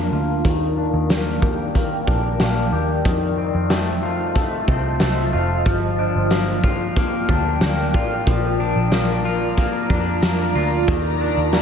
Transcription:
Already playing: F2 F3 A#3 D4 F4 A#4 F5
0.12 D2 F4
0.44 D#2 D#3 D5 G5, kick, closed hi-hat
0.77 D4
0.93 D#2
1.10 A#3, snare, closed hi-hat
1.42 G4, kick
1.75 A#3, kick, closed hi-hat
2.07 A#1 D4, kick
2.40 A#1 A#3, snare, closed hi-hat
2.73 D#2 G4
3.05 F2 D#3 F4 C5 D#5 A5, kick, closed hi-hat
3.38 C4
3.54 F2
3.70 A3, snare, closed hi-hat
4.03 F4
4.35 A3, kick, closed hi-hat
4.68 C2 C4, kick
5.00 C2 A3, snare, closed hi-hat
5.33 F1 F4
5.66 G1 F3 A#4 D5 G5, kick, closed hi-hat
5.99 D4
6.16 G1
6.30 A#3, snare, closed hi-hat
6.64 F4, kick
6.96 A#3, kick, closed hi-hat
7.29 D2 D4, kick
7.61 D2 A#3, snare, closed hi-hat
7.94 A1 F4, kick
8.27 A#1 F3 F4 A#4 A#5, kick, closed hi-hat
8.60 D4
8.76 A#1
8.91 A#3, snare, closed hi-hat
9.25 F4
9.57 A#3, kick, closed hi-hat
9.90 F2 D4, kick
10.23 F2 A#3, snare, closed hi-hat
10.55 D2 F4
10.88 D#2 D#3, kick, closed hi-hat
11.21 D4
11.37 D#2
11.52 A#3, snare, closed hi-hat

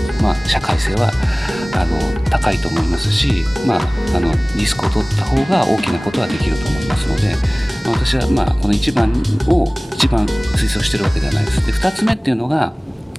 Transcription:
Already playing: F#4
0.09 G#1 G#4, cross-stick
0.19 kick, closed hi-hat
0.35 closed hi-hat
0.45 G#1, open hi-hat, high conga, low conga
0.61 G#4, closed hi-hat, high conga
0.71 kick, clap, closed hi-hat
0.87 cross-stick
0.97 G#2 B4, open hi-hat
1.12 B1, closed hi-hat, high conga
1.23 A#4, kick, closed hi-hat
1.38 closed hi-hat
1.48 G#3 B3 F#4 A#4, cross-stick, open hi-hat
1.74 F#4, kick, clap, closed hi-hat
1.90 G#3 B3 F#4 A#4
2.00 G#1 G#3 B3 F#4 A#4, open hi-hat
2.16 B1, cross-stick
2.26 G#1 A#4, kick, closed hi-hat
2.42 closed hi-hat
2.52 G#1, open hi-hat, high conga, low conga
2.68 closed hi-hat, high conga
2.78 kick, clap, closed hi-hat
2.94 cross-stick
3.04 G#2, open hi-hat
3.19 B1, closed hi-hat, high conga
3.30 B4, kick, closed hi-hat
3.45 G#1, closed hi-hat
3.55 G#3 B3 F#4 A#4, cross-stick, open hi-hat
3.71 C#5
3.81 F#4, kick, clap, closed hi-hat
3.97 G#3 B3 F#4 A#4
4.07 C#2 G#3 B3 F#4 A#4, open hi-hat
4.23 G#1 A#4, cross-stick
4.33 F#4, kick, closed hi-hat
4.49 closed hi-hat
4.59 G#1, open hi-hat, high conga, low conga
4.75 closed hi-hat, high conga
4.85 kick, clap, closed hi-hat
5.00 cross-stick, closed hi-hat, low conga
5.11 G#2, open hi-hat
5.26 B1, closed hi-hat, high conga
5.36 G#4, snare, closed hi-hat
5.52 snare, closed hi-hat
5.62 open hi-hat
5.78 snare, closed hi-hat
5.88 snare, clap, closed hi-hat
6.04 closed hi-hat
6.14 G#3 B3 F#4 A#4, snare, open hi-hat
6.30 snare, closed hi-hat
6.39 G#1 G#3 B3 F#4 A#4, kick, crash, tambourine, impact
6.56 closed hi-hat, tambourine
6.66 G#1, open hi-hat, tambourine, high conga, low conga
6.82 closed hi-hat, tambourine, high conga
6.92 B4, kick, clap, tambourine
7.08 closed hi-hat, tambourine
7.17 G#2 C#5, open hi-hat, tambourine
7.32 B1, cross-stick, closed hi-hat, tambourine, high conga
7.44 B4, kick, tambourine
7.59 G#1, closed hi-hat, tambourine
7.69 A#4, cross-stick, open hi-hat, tambourine
7.85 cross-stick, closed hi-hat, tambourine
7.95 kick, clap, tambourine
8.11 closed hi-hat, tambourine
8.21 C#2 G#3 B3 F#4 A#4, open hi-hat, tambourine
8.37 G#1, closed hi-hat, tambourine
8.47 kick, tambourine
8.63 closed hi-hat, tambourine
8.73 G#1, open hi-hat, tambourine, high conga, low conga
8.88 closed hi-hat, tambourine, high conga
8.98 kick, clap, tambourine
9.14 closed hi-hat, tambourine, low conga
9.24 G#2, open hi-hat, tambourine
9.40 B1, cross-stick, closed hi-hat, tambourine, high conga
9.50 kick, tambourine
9.66 closed hi-hat, tambourine
9.76 cross-stick, open hi-hat, tambourine
9.92 cross-stick, closed hi-hat, tambourine
10.02 kick, clap, tambourine
10.18 closed hi-hat, tambourine
10.28 G#1 G#3 B3 F#4 A#4 B4, open hi-hat, tambourine
10.43 B1, closed hi-hat, tambourine
10.54 G#1, kick, tambourine
10.69 closed hi-hat, tambourine
10.79 G#1, open hi-hat, tambourine, high conga, low conga
10.95 closed hi-hat, tambourine, high conga
11.05 C#5, kick, clap, tambourine
11.21 closed hi-hat, tambourine
11.31 G#2 B4, open hi-hat, tambourine
11.47 B1, cross-stick, closed hi-hat, tambourine, high conga
11.57 A#4, kick, tambourine
11.73 G#1, closed hi-hat, tambourine
11.83 cross-stick, open hi-hat, tambourine
11.99 cross-stick, closed hi-hat, tambourine
12.09 kick, clap, tambourine

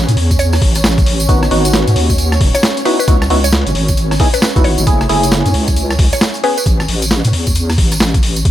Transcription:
Already playing: C#4 C#5
0.08 A2, closed hi-hat, tambourine
0.17 E2, open hi-hat
0.31 kick, closed hi-hat, tambourine
0.39 C#5, closed hi-hat, tambourine
0.52 cross-stick, open hi-hat, tambourine
0.62 A1, kick, open hi-hat
0.75 cross-stick, closed hi-hat, tambourine
0.84 snare, tambourine
0.98 kick, closed hi-hat, tambourine
1.06 open hi-hat
1.20 closed hi-hat, tambourine
1.29 G#1 B3 D#4 F#4, kick, closed hi-hat, tambourine
1.43 cross-stick, tambourine
1.51 G#1 B3 D#4 F#4, open hi-hat
1.65 closed hi-hat, tambourine
1.73 snare, tambourine
1.87 G#2, closed hi-hat, tambourine
1.96 D#2, open hi-hat
2.10 kick, closed hi-hat, tambourine
2.18 closed hi-hat, tambourine
2.32 cross-stick, tambourine
2.41 D#1, kick, open hi-hat
2.55 C#5, cross-stick, closed hi-hat, tambourine
2.63 snare, tambourine
2.77 closed hi-hat, tambourine
2.85 B3 D#4 E4 F#4 B4, open hi-hat
2.99 B4, closed hi-hat, tambourine
3.08 C#2 B3 D#4 E4 F#4, kick, closed hi-hat, tambourine
3.22 cross-stick, tambourine
3.30 C#2 B3 D#4 E4 F#4, open hi-hat
3.44 C#5, closed hi-hat, tambourine
3.53 snare, tambourine
3.67 G#1, closed hi-hat, tambourine
3.75 G#1, open hi-hat
3.88 kick, closed hi-hat, tambourine
3.97 closed hi-hat, tambourine
4.11 cross-stick, open hi-hat, tambourine
4.20 B3 D#4 E4 G#4, kick, open hi-hat
4.34 B4, cross-stick, closed hi-hat, tambourine
4.42 B4, snare, tambourine
4.56 C#2 B3 D#4 E4 F#4, kick, closed hi-hat, tambourine
4.64 G#1 C#5, open hi-hat
4.78 G#1, closed hi-hat, tambourine
4.87 F#1 A3 E4 G#4, kick, closed hi-hat, tambourine
5.01 cross-stick, tambourine
5.09 F#1 A3 E4 G#4, open hi-hat
5.23 closed hi-hat, tambourine
5.32 snare, tambourine
5.46 F#2, closed hi-hat, tambourine
5.54 C#2, open hi-hat
5.68 kick, closed hi-hat, tambourine
5.76 closed hi-hat, tambourine
5.90 cross-stick, tambourine
5.99 C#2, kick, open hi-hat
6.13 C#5, cross-stick, closed hi-hat, tambourine
6.21 snare, tambourine
6.34 closed hi-hat, tambourine
6.44 B3 C#4 G#4 B4, open hi-hat
6.58 B4, closed hi-hat, tambourine
6.66 A1, kick, closed hi-hat, tambourine
6.80 cross-stick, tambourine
6.88 A1, open hi-hat
7.02 closed hi-hat, tambourine
7.11 snare, tambourine
7.24 A2, closed hi-hat, tambourine
7.33 E2, open hi-hat
7.47 kick, closed hi-hat, tambourine
7.55 closed hi-hat, tambourine
7.69 cross-stick, open hi-hat, tambourine
7.78 A1, kick, open hi-hat
7.92 cross-stick, closed hi-hat, tambourine
8.00 snare, tambourine
8.14 kick, closed hi-hat, tambourine
8.23 open hi-hat
8.36 closed hi-hat, tambourine
8.45 G#1, kick, closed hi-hat

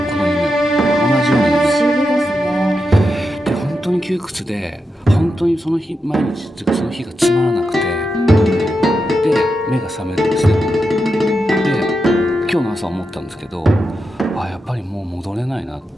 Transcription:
Already playing: D4 D5
0.25 darbuka ka
0.79 darbuka tek, frame drum
1.32 darbuka tek, frame drum
1.87 darbuka ka
2.40 darbuka ka
2.92 frame drum, darbuka dum
3.46 darbuka tek, frame drum
3.74 darbuka ka
4.01 darbuka ka
4.54 darbuka ka
5.07 frame drum, darbuka dum
6.14 darbuka tek, frame drum
6.67 darbuka tek, frame drum
7.22 F4
7.74 G4
8.28 A4, frame drum, darbuka dum
8.37 A4
8.46 A4
8.52 A4
8.60 A4
8.67 A4
8.83 A#4, darbuka tek, frame drum
9.10 A4
9.32 A#4 C#5
9.37 darbuka ka
10.18 A4
10.25 A4
10.31 A4
10.39 A4
10.44 A4, frame drum, darbuka dum
10.54 A4
10.61 A4
10.68 A4
10.74 A4
10.82 A4
10.90 A4
10.98 A4
11.06 A4
11.13 A4
11.20 A4
11.27 A4
11.49 G4, darbuka tek
11.57 G4
11.65 G4
11.74 G4
11.82 G4
11.89 G4
12.04 F4, darbuka tek, frame drum
13.66 frame drum, darbuka dum
14.20 darbuka tek, frame drum

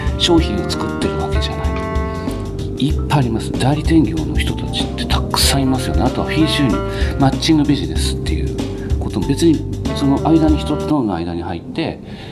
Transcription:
Already playing: A#1 D3 G3 C4 D4 F4 G4
0.06 G3, kick, closed hi-hat
0.25 closed hi-hat
0.36 D#2 F3 G3 D4 D#4 F4 G4, kick, closed hi-hat, shaker
0.57 closed hi-hat, shaker
0.69 D#3, closed hi-hat, low conga, shaker
0.88 closed hi-hat, shaker
1.01 D2 G3, snare, shaker
1.20 closed hi-hat, shaker
1.32 A3, kick, closed hi-hat, low conga, shaker
1.51 closed hi-hat, high conga, shaker
1.63 F2 A3 C4 D#4 F4 G4, kick, closed hi-hat, shaker
1.82 closed hi-hat, shaker
1.95 kick, closed hi-hat, shaker
2.15 closed hi-hat, high conga, shaker
2.26 G1 B3 D4 D#4 F4 G4, snare, shaker
2.45 closed hi-hat, high conga, shaker
2.59 closed hi-hat, low conga, shaker
2.77 closed hi-hat, shaker
2.89 C2 C4 D4 D#4 G4 A4, kick, closed hi-hat, shaker
3.10 closed hi-hat, shaker
3.22 closed hi-hat, low conga, shaker
3.41 closed hi-hat, shaker
3.54 A1, snare, shaker
3.72 closed hi-hat, shaker
3.84 kick, closed hi-hat, low conga, shaker
4.04 closed hi-hat, high conga, shaker
4.16 A#1 A#3 C4 D4 F4 G4, closed hi-hat, shaker
4.24 A4
4.35 kick, closed hi-hat, shaker
4.48 A5, closed hi-hat, shaker
4.67 G5, closed hi-hat, high conga, shaker
4.79 C2 A#3 C4 D#4 G4 D5 F5, snare, shaker
4.98 closed hi-hat, high conga, shaker
5.11 D#5, kick, closed hi-hat, low conga, shaker
5.30 closed hi-hat, shaker
5.42 F1 B2 A3 C4 D#4 F4 G4, kick, closed hi-hat, shaker
5.46 C3
5.62 D#3, shaker
5.74 F3, closed hi-hat, shaker
5.94 kick, closed hi-hat, shaker
6.06 C2, snare, closed hi-hat, shaker
6.10 G3
6.25 closed hi-hat, shaker
6.37 A3, closed hi-hat, low conga, shaker
6.57 closed hi-hat, shaker
6.69 A1 G3, closed hi-hat, shaker
6.89 shaker
7.01 F3, kick, closed hi-hat, shaker
7.20 closed hi-hat, high conga, shaker
7.32 B1 D#3, snare, closed hi-hat, shaker
7.51 closed hi-hat, high conga, shaker
7.64 A3 C4 D#4 F4 G4, closed hi-hat, low conga, shaker
7.83 closed hi-hat, shaker
7.95 C2 G3 C4 D4 D#4 F4, kick, closed hi-hat, shaker
8.03 G4
8.15 shaker
8.27 kick, closed hi-hat, shaker
8.46 closed hi-hat, shaker
8.58 G1, snare, closed hi-hat, shaker
8.78 closed hi-hat, shaker
8.90 kick, closed hi-hat, low conga, shaker
9.09 closed hi-hat, shaker
9.21 G1, closed hi-hat, shaker
9.41 snare, shaker
9.53 closed hi-hat, shaker
9.73 closed hi-hat, high conga, shaker
9.85 D2 A3, snare, closed hi-hat, shaker
10.04 closed hi-hat, high conga, shaker
10.17 G3, closed hi-hat, low conga, shaker
10.36 closed hi-hat, shaker
10.47 D#2 G3 A3 D4 F4 G4, kick, closed hi-hat, shaker
10.67 closed hi-hat, shaker
10.80 closed hi-hat, shaker

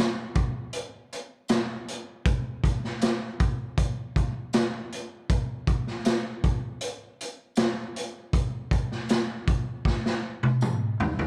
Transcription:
0.35 kick, closed hi-hat
0.73 closed hi-hat
1.12 closed hi-hat
1.48 snare, closed hi-hat, tambourine
1.88 closed hi-hat
2.26 kick, closed hi-hat
2.64 kick, closed hi-hat
2.84 snare
3.01 snare, closed hi-hat, tambourine
3.40 kick, closed hi-hat
3.77 kick, closed hi-hat
4.16 kick, closed hi-hat
4.53 snare, closed hi-hat, tambourine
4.92 closed hi-hat
5.30 kick, closed hi-hat
5.67 kick, closed hi-hat
5.87 snare
6.05 snare, closed hi-hat, tambourine
6.44 kick, closed hi-hat
6.81 closed hi-hat
7.21 closed hi-hat
7.56 snare, closed hi-hat, tambourine
7.96 closed hi-hat
8.33 kick, closed hi-hat
8.71 kick, closed hi-hat
8.92 snare
9.09 snare, closed hi-hat, tambourine
9.47 kick, closed hi-hat
9.85 kick, snare
10.06 snare
10.43 high tom
10.61 mid tom, tambourine
11.00 floor tom
11.19 floor tom

